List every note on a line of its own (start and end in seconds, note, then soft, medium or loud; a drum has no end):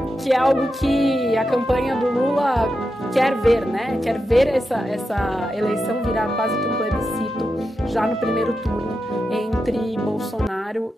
0.00 0.18 A1 loud
0.00 0.13 E4 medium
0.05 snare soft
0.16 0.25 E3 medium
0.16 0.24 C4 medium
0.16 snare soft
0.28 snare soft
0.37 0.61 E2 medium
0.37 0.47 E3 medium
0.37 0.47 C4 medium
0.37 0.52 E5 medium
0.37 snare soft
0.53 0.71 D5 medium
0.59 0.70 E3 medium
0.59 0.68 C4 medium
0.59 snare soft
0.69 0.86 C5 medium
0.81 1.06 A1 medium
0.81 0.92 E3 medium
0.81 0.90 C4 medium
0.81 1.51 E5 loud
0.81 kick medium
0.94 snare soft
1.03 1.13 E3 medium
1.03 1.12 C4 medium
1.03 snare soft
1.16 snare soft
1.25 1.49 F1 medium
1.25 1.35 E3 medium
1.25 1.34 C4 medium
1.25 snare soft
1.39 snare soft
1.47 1.56 E3 medium
1.47 1.56 C4 medium
1.47 1.70 C5 medium
1.47 snare soft
1.59 snare soft
1.68 1.92 E1 loud
1.68 1.78 G#3 medium
1.68 1.78 B3 medium
1.68 1.90 B4 medium
1.68 kick medium
1.81 snare soft
1.88 2.00 G#3 medium
1.88 2.00 B3 medium
1.88 2.03 A4 medium
1.88 snare soft
2.02 2.18 G#4 medium
2.02 snare soft
2.12 2.36 B1 medium
2.12 2.23 G#3 medium
2.12 2.22 B3 medium
2.12 2.28 C5 medium
2.12 snare soft
2.29 2.35 B4 medium
2.34 2.45 G#3 medium
2.34 2.42 B3 medium
2.34 snare soft
2.43 2.60 A4 medium
2.55 2.79 E1 medium
2.55 2.65 G#3 medium
2.55 2.66 B3 medium
2.55 kick loud
2.59 2.75 B4 medium
2.68 snare soft
2.73 2.86 G#4 medium
2.78 2.87 G#3 medium
2.78 2.87 B3 medium
2.78 snare soft
2.88 3.92 G#4 medium
2.88 snare soft
2.99 3.24 B1 loud
2.99 3.08 G#3 medium
2.99 3.09 B3 medium
2.99 snare soft
3.21 3.30 G#3 medium
3.21 3.30 B3 medium
3.21 snare soft
3.42 3.67 A1 medium
3.42 3.52 A3 medium
3.42 3.51 C4 medium
3.42 kick medium
3.56 snare soft
3.63 3.74 A3 medium
3.63 3.72 C4 medium
3.63 snare soft
3.78 snare soft
3.87 4.11 E2 medium
3.87 3.96 A3 medium
3.87 3.96 C4 medium
3.87 snare soft
4.09 4.18 A3 medium
4.09 4.18 C4 medium
4.09 snare soft
4.30 4.55 E1 loud
4.30 4.40 G#3 medium
4.30 4.38 B3 medium
4.30 kick medium
4.41 snare soft
4.51 4.61 G#3 medium
4.51 4.60 B3 medium
4.51 snare soft
4.64 snare soft
4.73 4.98 B1 medium
4.73 4.83 G#3 medium
4.73 4.82 B3 medium
4.73 snare soft
4.85 snare soft
4.95 5.04 G#3 medium
4.95 5.04 B3 medium
4.95 snare soft
5.08 snare soft
5.16 5.42 E1 medium
5.16 5.25 G#3 medium
5.16 5.26 B3 medium
5.16 kick loud
5.29 snare soft
5.37 5.46 G#3 medium
5.37 5.48 B3 medium
5.37 5.49 F5 medium
5.37 snare soft
5.51 snare soft
5.59 5.85 B1 medium
5.59 5.69 G#3 medium
5.59 5.70 B3 medium
5.59 6.05 E5 loud
5.59 snare soft
5.82 5.91 G#3 medium
5.82 5.91 B3 medium
5.82 snare soft
6.03 6.29 E1 medium
6.03 6.12 G#3 medium
6.03 6.12 B3 medium
6.03 6.26 D5 medium
6.03 kick medium
6.16 snare soft
6.25 6.35 G#3 medium
6.25 6.34 B3 medium
6.25 6.95 D5 loud
6.25 snare soft
6.38 snare soft
6.46 6.71 G#1 medium
6.46 6.57 G#3 medium
6.46 6.55 B3 medium
6.46 snare soft
6.68 6.77 G#3 medium
6.68 6.77 B3 medium
6.68 snare soft
6.89 7.15 A1 medium
6.89 6.99 A3 medium
6.89 6.98 C4 medium
6.89 kick loud
6.94 7.58 C5 medium
7.05 snare soft
7.11 7.20 A3 medium
7.11 7.20 C4 medium
7.11 snare soft
7.26 snare soft
7.34 7.59 E2 medium
7.34 7.43 A3 medium
7.34 7.43 C4 medium
7.34 snare soft
7.56 7.65 A3 medium
7.56 7.64 C4 medium
7.56 snare soft
7.77 8.03 A1 loud
7.77 7.87 A3 medium
7.77 7.86 C4 medium
7.77 kick loud
7.92 snare soft
7.98 8.09 A3 medium
7.98 8.07 C4 medium
7.98 snare soft
8.02 8.25 E5 loud
8.13 snare soft
8.20 8.47 E2 medium
8.20 8.31 A3 medium
8.20 8.29 C4 medium
8.20 8.45 D5 loud
8.20 snare soft
8.42 8.54 A3 medium
8.42 8.51 C4 medium
8.42 8.66 C5 medium
8.55 snare soft
8.64 8.90 E1 medium
8.64 8.74 G#3 medium
8.64 8.74 B3 medium
8.64 9.73 B4 medium
8.64 kick loud
8.78 snare soft
8.85 8.96 G#3 medium
8.85 8.94 B3 medium
8.85 snare soft
9.01 snare soft
9.08 9.33 B1 medium
9.08 9.18 G#3 medium
9.08 9.17 B3 medium
9.08 snare soft
9.30 9.39 G#3 medium
9.30 9.38 B3 medium
9.30 snare soft
9.51 9.76 E1 loud
9.51 9.61 G#3 medium
9.51 9.60 B3 medium
9.51 kick loud
9.65 snare soft
9.73 9.83 G#3 medium
9.73 9.82 B3 medium
9.94 10.19 G#1 loud
9.94 10.04 G#3 medium
9.94 10.03 B3 medium
9.94 snare soft
10.17 10.27 G#3 medium
10.17 10.26 B3 medium
10.17 snare soft
10.38 10.47 A1 loud
10.38 10.47 A3 medium
10.38 10.47 C4 medium
10.38 10.47 C5 medium
10.38 kick loud